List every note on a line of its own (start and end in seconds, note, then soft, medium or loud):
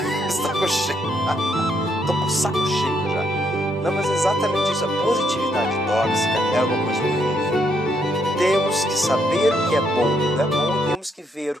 0.03 4.03 G2 medium
0.03 0.35 G3 medium
0.03 0.36 D4 medium
0.03 0.38 G4 medium
0.03 0.38 B4 medium
0.03 0.10 C#6 medium
0.09 0.40 B5 medium
0.37 0.54 G3 soft
0.37 0.54 D4 medium
0.37 0.53 G4 medium
0.37 0.53 B4 medium
0.37 0.53 C6 medium
0.54 0.88 G3 soft
0.54 0.88 D4 medium
0.54 0.87 G4 medium
0.54 0.86 B4 medium
0.54 0.71 D6 medium
0.70 0.88 A5 medium
0.87 1.03 D4 soft
0.87 1.03 G4 soft
0.87 1.04 B4 soft
0.87 1.06 B5 medium
1.03 1.37 A2 medium
1.03 1.37 E3 medium
1.03 1.35 A3 medium
1.03 1.36 C4 medium
1.03 1.37 E4 medium
1.03 1.37 A4 medium
1.03 1.10 D6 medium
1.09 1.37 C6 loud
1.36 1.53 A3 medium
1.36 1.53 C4 medium
1.36 1.53 E4 medium
1.36 1.53 A4 medium
1.36 1.54 D6 medium
1.53 1.88 A2 soft
1.53 1.88 E3 medium
1.53 1.88 A3 medium
1.53 1.87 C4 medium
1.53 1.87 E4 medium
1.53 1.85 A4 medium
1.53 1.71 E6 loud
1.70 1.85 C6 medium
1.86 2.02 A3 soft
1.86 2.04 C4 soft
1.86 2.04 E4 soft
1.86 2.03 A4 soft
1.86 2.04 A5 medium
2.02 2.55 D3 medium
2.02 2.35 A3 medium
2.02 2.37 D4 medium
2.02 2.37 F#4 medium
2.02 2.37 A4 medium
2.02 2.31 B5 loud
2.36 2.53 A3 medium
2.36 2.53 D4 medium
2.36 2.53 F#4 medium
2.36 2.52 A4 medium
2.54 5.07 D3 medium
2.54 2.87 A3 medium
2.54 2.88 D4 medium
2.54 2.87 F#4 medium
2.54 2.85 A4 medium
2.54 2.69 D6 medium
2.70 2.89 B5 medium
2.87 3.02 D4 soft
2.87 3.03 F#4 soft
2.87 3.03 A4 medium
2.87 3.03 A5 medium
3.03 3.35 G3 medium
3.03 3.36 D4 medium
3.03 3.37 G4 medium
3.03 3.37 B4 medium
3.03 3.70 G5 medium
3.03 3.07 A5 medium
3.36 3.53 G3 soft
3.36 3.53 D4 medium
3.36 3.52 G4 medium
3.36 3.52 B4 medium
3.53 4.02 G3 medium
3.53 3.87 D4 medium
3.53 3.87 G4 medium
3.53 3.84 B4 medium
3.86 4.02 D4 soft
3.86 4.05 G4 medium
3.86 4.02 G4 soft
3.86 4.03 B4 medium
3.86 4.06 G5 medium
4.03 8.02 G2 medium
4.03 4.35 G3 medium
4.03 4.36 D4 medium
4.03 4.36 G4 medium
4.03 4.36 B4 medium
4.03 4.37 B4 medium
4.03 4.41 B5 medium
4.36 4.53 G3 medium
4.36 4.53 D4 medium
4.36 4.52 G4 medium
4.36 4.51 B4 medium
4.36 4.54 C5 medium
4.36 4.53 C6 medium
4.52 4.87 G3 medium
4.52 4.87 D4 medium
4.52 4.85 G4 medium
4.52 4.84 B4 medium
4.52 4.70 D5 medium
4.52 4.74 D6 medium
4.69 4.83 B4 medium
4.69 4.87 B5 medium
4.84 5.03 G4 soft
4.84 5.01 B4 medium
4.84 5.02 B4 soft
4.84 5.05 B5 medium
4.89 5.03 D4 soft
5.00 5.34 G3 medium
5.00 5.34 C5 medium
5.00 5.21 C6 loud
5.04 5.35 C4 medium
5.04 5.35 E4 medium
5.04 5.36 C5 medium
5.20 5.36 D6 medium
5.35 5.52 G3 medium
5.35 5.53 C4 medium
5.35 5.53 E4 medium
5.35 5.54 C5 medium
5.35 5.52 C5 medium
5.35 5.52 C6 medium
5.52 5.87 G3 medium
5.52 5.86 C4 medium
5.52 5.85 E4 medium
5.52 5.69 A4 medium
5.52 5.84 C5 medium
5.52 5.67 A5 medium
5.65 5.87 G4 medium
5.65 5.72 F#5 medium
5.71 5.89 G5 medium
5.85 6.03 C4 soft
5.85 6.03 E4 soft
5.85 6.03 F#4 medium
5.85 6.02 C5 soft
5.85 6.05 F#5 medium
6.02 6.36 A2 medium
6.02 6.36 E3 medium
6.02 6.33 A3 medium
6.02 6.35 C4 medium
6.02 6.36 E4 medium
6.02 6.34 A4 medium
6.02 6.36 A4 medium
6.02 6.08 B5 medium
6.07 6.38 A5 medium
6.35 6.51 A3 medium
6.35 6.51 C4 medium
6.35 6.51 E4 medium
6.35 6.50 A4 medium
6.35 6.53 B4 medium
6.35 6.54 B5 medium
6.51 6.86 A2 medium
6.51 6.86 E3 medium
6.51 6.86 A3 medium
6.51 6.86 C4 medium
6.51 6.85 E4 medium
6.51 6.84 A4 medium
6.51 6.67 C5 medium
6.51 6.71 C6 medium
6.68 6.84 G4 medium
6.68 6.85 G5 medium
6.84 7.01 A3 soft
6.84 7.03 C4 soft
6.84 7.02 E4 soft
6.84 7.02 G4 medium
6.84 7.02 A4 medium
6.84 7.01 G5 medium
7.00 7.35 D3 medium
7.00 7.34 A3 medium
7.00 7.34 D4 medium
7.00 7.35 F#4 medium
7.00 7.16 A4 medium
7.00 7.36 A4 medium
7.00 7.22 A5 medium
7.17 7.53 B4 medium
7.17 7.38 B5 medium
7.35 7.52 A3 medium
7.35 7.52 D4 medium
7.35 7.52 F#4 medium
7.35 7.50 A4 medium
7.35 7.51 A5 medium
7.52 7.86 D3 soft
7.52 7.86 A3 medium
7.52 7.86 D4 medium
7.52 7.70 F#4 medium
7.52 7.86 F#4 medium
7.52 7.84 A4 medium
7.52 7.72 F#5 medium
7.68 7.87 G4 medium
7.68 7.88 G5 medium
7.85 8.02 D4 soft
7.85 8.03 F#4 soft
7.85 8.02 A4 medium
7.85 8.02 A4 soft
7.85 8.03 A5 medium
8.02 10.95 G2 medium
8.02 8.34 G3 medium
8.02 8.35 D4 medium
8.02 8.35 G4 medium
8.02 8.13 B4 medium
8.02 8.36 B4 medium
8.02 8.13 B5 loud
8.14 8.23 B5 medium
8.23 8.34 B4 medium
8.23 8.34 B5 medium
8.34 8.52 G3 medium
8.34 8.52 D4 medium
8.34 8.52 G4 medium
8.34 8.51 B4 medium
8.34 8.51 C5 medium
8.34 8.55 C6 medium
8.50 8.86 D4 medium
8.50 8.86 G4 medium
8.50 8.84 B4 medium
8.50 8.67 D5 medium
8.50 8.71 D6 medium
8.54 8.86 G3 medium
8.66 8.83 A4 medium
8.66 8.89 A5 medium
8.84 9.03 D4 soft
8.84 9.03 G4 soft
8.84 9.00 B4 medium
8.84 9.02 B4 soft
8.84 9.04 B5 medium
9.01 9.36 A2 medium
9.01 9.36 E3 medium
9.01 9.35 A3 medium
9.01 9.36 C4 medium
9.01 9.36 E4 medium
9.01 9.36 A4 medium
9.01 9.36 C5 medium
9.01 9.08 D6 medium
9.07 9.37 C6 loud
9.35 9.52 A3 medium
9.35 9.53 C4 medium
9.35 9.53 E4 medium
9.35 9.52 A4 medium
9.35 9.53 D5 medium
9.35 9.53 D6 medium
9.51 9.87 E3 medium
9.51 9.86 A3 medium
9.51 9.86 C4 medium
9.51 9.86 E4 medium
9.51 9.86 A4 medium
9.51 9.68 E5 medium
9.51 9.71 E6 loud
9.56 9.87 A2 soft
9.67 9.83 C5 medium
9.67 9.87 C6 medium
9.83 10.02 A4 medium
9.83 10.03 A5 medium
9.87 10.02 A3 soft
9.87 10.03 C4 soft
9.87 10.03 E4 soft
9.87 10.03 A4 soft
10.01 10.54 D3 medium
10.01 10.34 A3 medium
10.01 10.36 D4 medium
10.01 10.36 F#4 medium
10.01 10.36 A4 medium
10.01 10.18 B4 medium
10.01 10.18 B5 loud
10.18 10.34 B4 medium
10.18 10.34 B5 medium
10.35 10.52 A3 medium
10.35 10.52 D4 medium
10.35 10.52 F#4 medium
10.35 10.51 A4 medium
10.51 10.95 D3 medium
10.51 10.86 A3 medium
10.51 10.88 D4 medium
10.51 10.86 F#4 medium
10.51 10.85 A4 medium
10.51 10.67 D5 medium
10.51 10.70 D6 medium
10.68 10.95 B4 medium
10.68 10.88 B5 medium
10.86 10.95 D4 soft
10.86 10.95 F#4 soft
10.86 10.95 A4 medium
10.86 10.95 A5 medium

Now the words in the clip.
Está com cheio. Tô com o saco cheio já. Não, mas exatamente isso. A positividade tóxica é uma coisa horrível. Temos que saber o que é bom quando é bom e temos que ver o